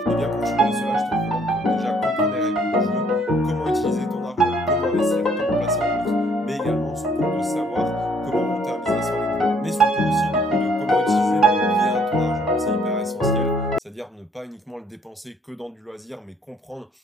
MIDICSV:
0, 0, Header, 1, 2, 480
1, 0, Start_track
1, 0, Key_signature, -6, "minor"
1, 0, Tempo, 540054
1, 49, Time_signature, 4, 2, 24, 8
1, 3889, Tempo, 565504
1, 7249, Tempo, 542986
1, 12067, End_track
2, 0, Start_track
2, 0, Title_t, "Honky-tonk piano"
2, 0, Program_c, 0, 3
2, 50, Note_on_c, 0, 34, 68
2, 51, Note_on_c, 0, 46, 67
2, 62, Note_on_c, 0, 73, 76
2, 376, Note_off_c, 0, 73, 0
2, 377, Note_on_c, 0, 77, 97
2, 467, Note_off_c, 0, 34, 0
2, 468, Note_off_c, 0, 46, 0
2, 520, Note_on_c, 0, 80, 98
2, 521, Note_on_c, 0, 56, 52
2, 522, Note_off_c, 0, 77, 0
2, 525, Note_on_c, 0, 58, 51
2, 529, Note_on_c, 0, 61, 58
2, 839, Note_off_c, 0, 80, 0
2, 839, Note_on_c, 0, 78, 86
2, 864, Note_off_c, 0, 56, 0
2, 866, Note_off_c, 0, 58, 0
2, 868, Note_off_c, 0, 61, 0
2, 988, Note_off_c, 0, 78, 0
2, 990, Note_on_c, 0, 33, 66
2, 994, Note_on_c, 0, 79, 80
2, 1149, Note_off_c, 0, 79, 0
2, 1164, Note_on_c, 0, 81, 85
2, 1314, Note_off_c, 0, 81, 0
2, 1318, Note_on_c, 0, 79, 81
2, 1408, Note_off_c, 0, 33, 0
2, 1457, Note_on_c, 0, 55, 56
2, 1460, Note_on_c, 0, 57, 52
2, 1466, Note_on_c, 0, 59, 53
2, 1470, Note_on_c, 0, 61, 61
2, 1471, Note_off_c, 0, 79, 0
2, 1471, Note_on_c, 0, 78, 83
2, 1792, Note_off_c, 0, 78, 0
2, 1800, Note_on_c, 0, 76, 105
2, 1810, Note_off_c, 0, 55, 0
2, 1812, Note_off_c, 0, 57, 0
2, 1815, Note_off_c, 0, 59, 0
2, 1816, Note_off_c, 0, 61, 0
2, 1936, Note_on_c, 0, 44, 62
2, 1946, Note_on_c, 0, 75, 93
2, 1947, Note_off_c, 0, 76, 0
2, 2272, Note_off_c, 0, 75, 0
2, 2273, Note_on_c, 0, 77, 104
2, 2366, Note_off_c, 0, 44, 0
2, 2423, Note_on_c, 0, 56, 53
2, 2425, Note_on_c, 0, 54, 57
2, 2427, Note_off_c, 0, 77, 0
2, 2429, Note_on_c, 0, 58, 51
2, 2433, Note_on_c, 0, 75, 83
2, 2435, Note_on_c, 0, 59, 56
2, 2746, Note_on_c, 0, 71, 91
2, 2759, Note_off_c, 0, 75, 0
2, 2779, Note_off_c, 0, 56, 0
2, 2780, Note_off_c, 0, 54, 0
2, 2782, Note_off_c, 0, 58, 0
2, 2786, Note_off_c, 0, 59, 0
2, 2905, Note_off_c, 0, 71, 0
2, 2911, Note_on_c, 0, 70, 71
2, 2924, Note_on_c, 0, 39, 75
2, 3239, Note_off_c, 0, 70, 0
2, 3253, Note_on_c, 0, 66, 101
2, 3344, Note_off_c, 0, 39, 0
2, 3344, Note_off_c, 0, 66, 0
2, 3405, Note_on_c, 0, 54, 58
2, 3405, Note_on_c, 0, 56, 49
2, 3407, Note_on_c, 0, 58, 54
2, 3413, Note_on_c, 0, 59, 69
2, 3753, Note_off_c, 0, 54, 0
2, 3753, Note_off_c, 0, 56, 0
2, 3753, Note_off_c, 0, 58, 0
2, 3756, Note_off_c, 0, 59, 0
2, 3889, Note_on_c, 0, 41, 69
2, 3911, Note_on_c, 0, 80, 100
2, 4015, Note_on_c, 0, 77, 76
2, 4056, Note_off_c, 0, 80, 0
2, 4144, Note_on_c, 0, 75, 93
2, 4188, Note_off_c, 0, 77, 0
2, 4248, Note_off_c, 0, 75, 0
2, 4276, Note_on_c, 0, 72, 79
2, 4297, Note_off_c, 0, 41, 0
2, 4351, Note_off_c, 0, 72, 0
2, 4351, Note_on_c, 0, 53, 58
2, 4353, Note_on_c, 0, 56, 49
2, 4361, Note_on_c, 0, 63, 58
2, 4405, Note_on_c, 0, 73, 94
2, 4512, Note_on_c, 0, 71, 74
2, 4540, Note_off_c, 0, 73, 0
2, 4635, Note_on_c, 0, 72, 95
2, 4675, Note_off_c, 0, 71, 0
2, 4696, Note_off_c, 0, 53, 0
2, 4697, Note_off_c, 0, 56, 0
2, 4701, Note_off_c, 0, 63, 0
2, 4732, Note_off_c, 0, 72, 0
2, 4752, Note_on_c, 0, 73, 89
2, 4829, Note_off_c, 0, 73, 0
2, 4831, Note_on_c, 0, 34, 65
2, 4861, Note_on_c, 0, 74, 82
2, 4994, Note_on_c, 0, 75, 87
2, 5010, Note_off_c, 0, 74, 0
2, 5104, Note_on_c, 0, 77, 108
2, 5161, Note_off_c, 0, 75, 0
2, 5208, Note_off_c, 0, 77, 0
2, 5220, Note_on_c, 0, 77, 75
2, 5260, Note_off_c, 0, 34, 0
2, 5310, Note_on_c, 0, 56, 62
2, 5317, Note_on_c, 0, 58, 52
2, 5321, Note_on_c, 0, 62, 61
2, 5671, Note_off_c, 0, 56, 0
2, 5674, Note_off_c, 0, 58, 0
2, 5676, Note_off_c, 0, 62, 0
2, 5691, Note_off_c, 0, 77, 0
2, 5771, Note_on_c, 0, 72, 65
2, 5811, Note_off_c, 0, 72, 0
2, 5816, Note_on_c, 0, 39, 53
2, 5822, Note_on_c, 0, 73, 66
2, 5823, Note_on_c, 0, 65, 52
2, 5825, Note_on_c, 0, 66, 47
2, 6155, Note_on_c, 0, 75, 65
2, 6157, Note_off_c, 0, 73, 0
2, 6232, Note_off_c, 0, 39, 0
2, 6273, Note_on_c, 0, 54, 40
2, 6274, Note_on_c, 0, 51, 49
2, 6277, Note_on_c, 0, 61, 44
2, 6277, Note_on_c, 0, 63, 45
2, 6300, Note_on_c, 0, 77, 77
2, 6303, Note_off_c, 0, 75, 0
2, 6311, Note_on_c, 0, 70, 55
2, 6313, Note_on_c, 0, 73, 60
2, 6626, Note_off_c, 0, 54, 0
2, 6627, Note_off_c, 0, 51, 0
2, 6628, Note_off_c, 0, 61, 0
2, 6628, Note_off_c, 0, 63, 0
2, 6742, Note_off_c, 0, 65, 0
2, 6742, Note_off_c, 0, 77, 0
2, 6743, Note_off_c, 0, 66, 0
2, 6757, Note_off_c, 0, 70, 0
2, 6758, Note_off_c, 0, 73, 0
2, 6758, Note_on_c, 0, 78, 76
2, 6764, Note_on_c, 0, 34, 55
2, 6769, Note_on_c, 0, 70, 55
2, 6771, Note_on_c, 0, 73, 62
2, 7184, Note_off_c, 0, 34, 0
2, 7230, Note_off_c, 0, 73, 0
2, 7234, Note_off_c, 0, 70, 0
2, 7234, Note_on_c, 0, 77, 77
2, 7243, Note_on_c, 0, 73, 55
2, 7244, Note_on_c, 0, 53, 46
2, 7246, Note_on_c, 0, 70, 58
2, 7247, Note_on_c, 0, 54, 47
2, 7252, Note_on_c, 0, 63, 51
2, 7254, Note_on_c, 0, 61, 45
2, 7257, Note_off_c, 0, 78, 0
2, 7598, Note_off_c, 0, 53, 0
2, 7599, Note_off_c, 0, 54, 0
2, 7602, Note_off_c, 0, 63, 0
2, 7603, Note_off_c, 0, 61, 0
2, 7624, Note_off_c, 0, 77, 0
2, 7699, Note_off_c, 0, 73, 0
2, 7701, Note_off_c, 0, 70, 0
2, 7711, Note_on_c, 0, 76, 99
2, 7727, Note_on_c, 0, 34, 59
2, 7732, Note_on_c, 0, 73, 62
2, 7734, Note_on_c, 0, 68, 66
2, 8152, Note_off_c, 0, 34, 0
2, 8171, Note_off_c, 0, 76, 0
2, 8193, Note_on_c, 0, 78, 93
2, 8212, Note_on_c, 0, 56, 51
2, 8213, Note_on_c, 0, 58, 41
2, 8222, Note_on_c, 0, 61, 52
2, 8270, Note_off_c, 0, 78, 0
2, 8542, Note_off_c, 0, 73, 0
2, 8547, Note_on_c, 0, 80, 110
2, 8556, Note_on_c, 0, 73, 69
2, 8561, Note_off_c, 0, 56, 0
2, 8561, Note_off_c, 0, 58, 0
2, 8566, Note_off_c, 0, 61, 0
2, 8663, Note_off_c, 0, 68, 0
2, 8700, Note_on_c, 0, 39, 60
2, 8702, Note_on_c, 0, 55, 62
2, 9019, Note_on_c, 0, 75, 89
2, 9041, Note_off_c, 0, 80, 0
2, 9116, Note_off_c, 0, 39, 0
2, 9117, Note_off_c, 0, 55, 0
2, 9175, Note_on_c, 0, 77, 94
2, 9176, Note_off_c, 0, 75, 0
2, 9181, Note_on_c, 0, 55, 56
2, 9182, Note_on_c, 0, 61, 47
2, 9185, Note_on_c, 0, 63, 57
2, 9471, Note_off_c, 0, 73, 0
2, 9508, Note_on_c, 0, 78, 111
2, 9512, Note_off_c, 0, 77, 0
2, 9521, Note_off_c, 0, 55, 0
2, 9521, Note_off_c, 0, 61, 0
2, 9523, Note_off_c, 0, 63, 0
2, 9523, Note_on_c, 0, 71, 69
2, 9532, Note_on_c, 0, 70, 73
2, 9659, Note_on_c, 0, 56, 66
2, 9662, Note_on_c, 0, 44, 59
2, 9867, Note_off_c, 0, 78, 0
2, 9880, Note_on_c, 0, 78, 64
2, 9973, Note_off_c, 0, 78, 0
2, 9982, Note_on_c, 0, 80, 115
2, 9984, Note_off_c, 0, 71, 0
2, 9997, Note_on_c, 0, 71, 67
2, 9999, Note_on_c, 0, 75, 75
2, 10073, Note_off_c, 0, 56, 0
2, 10075, Note_off_c, 0, 44, 0
2, 10138, Note_on_c, 0, 56, 52
2, 10140, Note_on_c, 0, 54, 44
2, 10142, Note_on_c, 0, 59, 45
2, 10143, Note_on_c, 0, 66, 61
2, 10423, Note_off_c, 0, 80, 0
2, 10436, Note_off_c, 0, 70, 0
2, 10446, Note_on_c, 0, 78, 82
2, 10475, Note_off_c, 0, 56, 0
2, 10476, Note_off_c, 0, 54, 0
2, 10477, Note_off_c, 0, 59, 0
2, 10477, Note_off_c, 0, 66, 0
2, 10594, Note_on_c, 0, 77, 84
2, 10598, Note_on_c, 0, 39, 67
2, 10603, Note_off_c, 0, 78, 0
2, 10604, Note_off_c, 0, 71, 0
2, 10614, Note_on_c, 0, 70, 57
2, 10617, Note_on_c, 0, 71, 58
2, 10893, Note_off_c, 0, 75, 0
2, 10906, Note_on_c, 0, 75, 80
2, 10908, Note_off_c, 0, 71, 0
2, 10921, Note_on_c, 0, 71, 54
2, 10924, Note_on_c, 0, 66, 54
2, 10934, Note_off_c, 0, 77, 0
2, 11014, Note_off_c, 0, 39, 0
2, 11066, Note_off_c, 0, 66, 0
2, 11072, Note_on_c, 0, 54, 45
2, 11072, Note_on_c, 0, 56, 52
2, 11074, Note_on_c, 0, 59, 47
2, 11080, Note_on_c, 0, 66, 54
2, 11364, Note_off_c, 0, 75, 0
2, 11422, Note_off_c, 0, 54, 0
2, 11422, Note_off_c, 0, 56, 0
2, 11423, Note_off_c, 0, 59, 0
2, 11426, Note_off_c, 0, 66, 0
2, 11523, Note_off_c, 0, 71, 0
2, 11532, Note_off_c, 0, 70, 0
2, 11553, Note_on_c, 0, 73, 83
2, 11558, Note_on_c, 0, 37, 62
2, 11568, Note_on_c, 0, 68, 68
2, 11573, Note_on_c, 0, 64, 63
2, 11983, Note_off_c, 0, 37, 0
2, 12009, Note_on_c, 0, 76, 93
2, 12058, Note_off_c, 0, 73, 0
2, 12067, Note_off_c, 0, 64, 0
2, 12067, Note_off_c, 0, 68, 0
2, 12067, Note_off_c, 0, 76, 0
2, 12067, End_track
0, 0, End_of_file